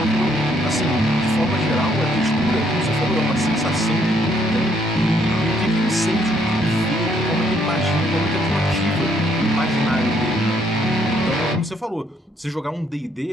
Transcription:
X:1
M:4/4
L:1/8
Q:1/4=128
K:D
V:1 name="Distorted electric guitar" clef=bass
[D,,A,,] [D,,A,,] [D,,B,,] [D,,B,,] [D,,A,,] [D,,A,,] [D,,B,,] [D,,B,,] | [D,,A,,] [D,,A,,] [D,,B,,] [D,,B,,] [D,,A,,] [D,,A,,] [D,,B,,] [D,,B,,] | [A,,E,] [A,,E,] [A,,F,] [A,,F,] [A,,E,] [A,,E,] [A,,F,] [A,,F,] | [A,,E,] [A,,E,] [A,,F,] [A,,F,] [A,,E,] [A,,E,] [A,,F,] [A,,F,] |
[G,,D,] [G,,D,] [G,,E,] [G,,E,] [G,,D,] [G,,D,] [G,,E,] [G,,E,] | [D,,A,,] [D,,A,,] [D,,B,,] [D,,B,,] [A,,E,] [A,,E,] [A,,F,] [A,,F,] | [D,,A,,D,] z6 z |]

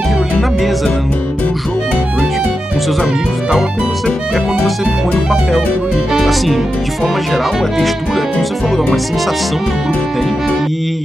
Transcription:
X:1
M:4/4
L:1/16
Q:"Swing" 1/4=225
K:Dphr
V:1 name="Violin"
g2 ^f2 =e2 ^c8- c2 | z8 z2 e2 ^f2 _a2 | a2 g2 ^f2 e2 d2 ^c2 =c2 B2 | =B2 d2 f2 a2 =b2 z4 e2 |
=e2 ^f2 g2 _a2 =a2 ^c2 e2 g2 | ^f2 e2 d2 ^c2 =c2 A2 z2 E2 | D2 F4 G2 A2 F2 A2 B2 | =B2 ^G6 G2 =E4 D2 |
C2 E4 G2 A2 G2 A3/2 A/2 B2 | A2 ^F8 F4 E2 |]
V:2 name="Violin"
z16 | z16 | z16 | z16 |
z16 | z8 z2 D4 C2 | B,2 C4 E2 F2 D2 F2 G2 | ^F2 =E6 D2 ^C4 =B,2 |
A,2 C4 E2 F2 E2 F3/2 ^F/2 G2 | ^F2 D8 D4 z2 |]
V:3 name="Steel-string acoustic guitar"
[=E,G,^C=EA]2 z2 [E,G,CEA]2 z2 [E,G,CEA]2 z2 [E,G,CEA]2 z2 | [D,A,C^FA]2 z2 [D,A,CFA]2 z2 [D,A,CFA]2 z2 [D,A,CFA]2 z2 | [D,A,C^FA]2 z2 [D,A,CFA]2 z2 [D,A,CFA]2 z2 [D,A,CFA]2 z2 | [D,F,=B,DG]2 z2 [D,F,B,DG]2 z2 [D,F,B,DG]2 z2 [D,F,B,DG]2 z2 |
[=E,G,^C=EA]2 z2 [E,G,CEA]2 z2 [E,G,CEA]2 z2 [E,G,CEA]2 z2 | [D,A,C^FA]2 z2 [D,A,CFA]2 z2 [D,A,CFA]2 z2 [D,A,CFA]2 z2 | [D,F,B,DG]2 z2 [D,F,B,DG]2 z2 [D,F,B,DG]2 z2 [D,F,B,DG]2 z2 | [D,^G,=B,=E^G]2 z2 [D,G,B,EG]2 z2 [D,G,B,EG]2 z2 [D,G,B,EG]2 z2 |
[E,G,CGA]2 z2 [E,G,CGA]2 z2 [E,G,CGA]2 z2 [E,G,CGA]2 z2 | [D,A,C^FA]2 z2 [D,A,CFA]2 z2 [D,A,CFA]2 z2 [D,A,CFA]2 z2 |]
V:4 name="Upright bass" clef=bass
^C,,4 =C,,4 =B,,,4 ^C,,4 | D,,4 B,,,4 A,,,4 C,,4 | D,,4 G,,4 ^F,,4 B,,4 | =B,,4 G,,4 F,,4 D,,4 |
^C,,2 z2 A,,,4 =B,,,4 C,,4 | D,,4 G,,,4 A,,,4 ^F,,,4 | G,,,8 D,,8 | ^G,,,8 =E,,8 |
A,,,8 E,,8 | D,,4 B,,,4 C,,4 D,,4 |]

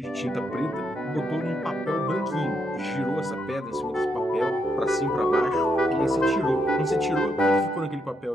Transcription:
X:1
M:2/4
L:1/16
Q:1/4=130
K:G
V:1 name="Flute"
d e g b c'2 b a | g f g e d4 | d'2 c' b a g f a | g4 b c' d' c' |
[K:D] b a g f a b a g- | g4 b c' d' c' | [K:G] b a g f a b c' b | a g3 f4 |
g2 z6 |]
V:2 name="Oboe"
d2 B2 F2 A2 | B2 G2 B2 G2 | A2 B2 c4 | B6 z2 |
[K:D] z2 A z3 A z | z2 B z3 B z | [K:G] z2 B z3 c z | z2 B z3 c z |
B2 z6 |]
V:3 name="Clarinet"
D2 B,2 D2 C2 | D2 B,2 D2 B,2 | E4 D4 | D6 z2 |
[K:D] z2 F z3 F z | z2 G z3 G z | [K:G] z2 G z3 E z | z2 D z3 D z |
D2 z6 |]
V:4 name="French horn"
B,2 G,2 A,2 F,2 | B,2 G,2 B,2 G,2 | G,4 F,4 | G,6 z2 |
[K:D] F8 | G4 F4 | [K:G] E8 | G4 A2 z2 |
G,2 z6 |]
V:5 name="Bassoon" clef=bass
G,,4 A,,4 | B,,4 B,,4 | C,4 D,4 | G,,6 z2 |
[K:D] D,,4 A,,4 | D,,4 D,,4 | [K:G] E,,4 C,,4 | D,,4 D,,4 |
G,,2 z6 |]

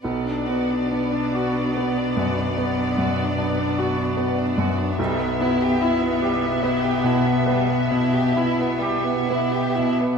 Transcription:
X:1
M:12/8
L:1/16
Q:3/8=48
K:Bm
V:1 name="Violin section"
d24 | e16- e6- e z |]
V:2 name="Violin section"
B, D F D B, D F D B, D F D B, D F D B, D F D B, D F D | G, B, E G E B, G, B, E G E B, G, B, E G E B, G, B, E G E B, |]
V:3 name="Grand piano"
B,,,2 B,2 D2 F2 B,2 F,,2 B,2 F,,2 D2 F2 B,2 F,,2 | B,,,2 B,2 E2 G2 B,2 B,,2 B,2 B,,2 E2 G2 B,2 B,,2 |]
V:4 name="Viola section"
B,24 | B,16- B,6- B, z |]
V:5 name="Cello section" clef=bass
B,,24 | B,,16- B,,6- B,, z |]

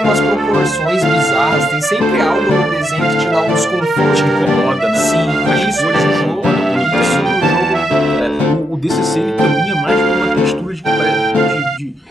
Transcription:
X:1
M:4/4
L:1/8
Q:"Swing" 1/4=122
K:Dm
V:1 name="Accordion"
f A c e f3 d | (3c B c d e f e d B- | B2 d e2 f g d- | d z e f2 g a e- |
e z4 z g2 | f2 z2 g2 f2 |]
V:2 name="Steel-string acoustic guitar"
[D,A,CFA] z [D,A,CFA] z [D,A,CFA] z [D,A,CFA] z | [D,A,CFA] z [D,A,CFA] z [D,A,CFA] z [D,A,CFA] z | [D,F,B,DG] z [D,F,B,DG] z [D,F,B,DG] z [D,F,B,DG] z | [D,F,B,DG] z [D,F,B,DG] z [D,F,B,DG] z [D,F,B,DG] z |
[D,A,CFA] z [D,A,CFA] z [D,A,CFA] z [D,A,CFA] z | [D,A,CFA] z [D,A,CFA] z [D,A,CFA] z [D,A,CFA] z |]
V:3 name="Steel-string acoustic guitar"
[D,F,CDA] z [D,F,CDA] z [D,F,CDA] z [D,F,CDA] z | [D,F,CDA] z [D,F,CDA] z [D,F,CDA] z [D,F,CDA] z | [D,F,B,DG] z [D,F,B,DG] z [D,F,B,DG] z [D,F,B,DG] z | [D,F,B,DG] z [D,F,B,DG] z [D,F,B,DG] z [D,F,B,DG] z |
[D,F,CDA] z [D,F,CDA] z [D,F,CDA] z [D,F,CDA] z | [D,F,CDA] z [D,F,CDA] z [D,F,CDA] z [D,F,CDA] z |]
V:4 name="Baritone saxophone" clef=bass
D,,4 A,,3 z | D,,4 A,,4 | G,,4 D,,4 | G,,2 G,,2 F,,2 E,,2 |
D,,3 z A,,4 | D,,4 A,,4 |]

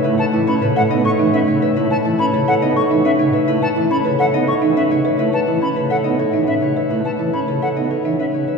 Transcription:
X:1
M:3/4
L:1/16
Q:1/4=105
K:Alyd
V:1 name="Flute"
z a z b z f z c' z e z2 | z a z b z f z c' z e z2 | z a z b z f z c' z e z2 | z a z b z f z3 e z2 |
z a z b z f z3 e z2 |]
V:2 name="Harp"
[ABcdef] f A c B e d c e B c e | B f A c B e d c e B c e | B f A c B e d c e B c e | B f A c B e d c e B c e |
B f A c B e d c e B c e |]
V:3 name="Marimba"
E B E C B A D A D C D B | E B E C B A D A D C D B | E B E C B A D A D C D B | E B E C B A D A D C D B |
E B E C B A D A D C D B |]
V:4 name="Pipe organ" clef=bass
A, z E, z C, z B, z E, z C, z | A, z E, z C, z B, z E, z C, z | A, z E, z C, z B, z E, z C, z | A, z E, z C, z B, z E, z C, z |
A, z E, z C, z B, z E, z C, z |]
V:5 name="Double bass" clef=bass
A,,12- | A,,12- | A,,12- | A,,12- |
A,,12 |]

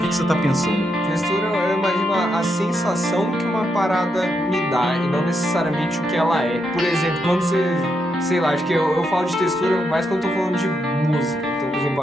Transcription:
X:1
M:4/4
L:1/16
Q:1/4=100
K:Bb
V:1 name="Clean electric guitar"
[F,A,DF]2 D2 F2 D2 F2 D2 F2 A,2 | F,2 B,2 D2 B,2 D2 B,2 D2 G2 | F,2 B,2 D2 B,2 D2 B,2 C D G2 | F,2 C2 E2 C2 E2 C2 E2 A2 |
B,2 B,2 D2 B,2 D2 B,2 D2 G2 |]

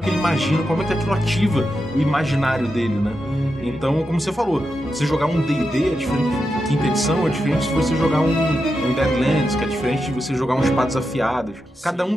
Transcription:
X:1
M:6/8
L:1/16
Q:3/8=79
K:C#m
V:1 name="Violin section"
d'3 c' ^b2 g3 a g2 | c'2 b2 c'2 e'3 d' ^b2 | c'6 g3 a g2 | c'2 b2 c'2 e'3 d' c'2 |
b2 a4 g3 a g2 | c'2 b2 c'2 e'3 d' c'2 | ^b2 g4 f2 z4 | c2 z8 z2 |]
V:2 name="Violin section"
d3 c ^B2 G3 A G2 | c2 B2 c2 e3 d ^B2 | c6 G3 A G2 | c2 B2 c2 e3 d c2 |
B2 A4 G3 A G2 | c2 B2 c2 e3 d c2 | ^B2 G4 F2 z4 | C2 z8 z2 |]
V:3 name="Viola section"
D3 C ^B,2 G,3 A, G,2 | C2 B,2 C2 E3 D ^B,2 | C6 z6 | [EG]2 [EG]2 [EG]2 [EG]2 [EG]2 [EG]2 |
[CF]2 [CF]2 [CF]2 [CF]2 [CF]2 [CF]2 | [CE]2 [CE]2 [CE]2 [CE]2 [CE]2 [CE]2 | [^B,F]2 [B,F]2 [B,F]2 [B,F]2 [B,F]2 [B,F]2 | [E,C]2 z8 z2 |]
V:4 name="Cello section"
G,,6 A,,6 | F,,6 G,,6 | C,6 G,3 A, G,2 | C2 B,2 C2 E3 D C2 |
B,2 A,4 G,3 A, G,2 | C2 B,2 C2 E3 D C2 | ^B,2 G,4 F,2 z4 | C2 z8 z2 |]
V:5 name="Double bass section" clef=bass
G,,,6 A,,,6 | F,,,6 G,,,6 | C,,8- C,,2 z2 | C,,2 C,,2 C,,2 C,,2 C,,2 C,,2 |
C,,2 C,,2 C,,2 C,,2 C,,2 C,,2 | C,,2 C,,2 C,,2 C,,2 C,,2 C,,2 | C,,2 C,,2 C,,2 C,,2 C,,2 C,,2 | C,,2 z8 z2 |]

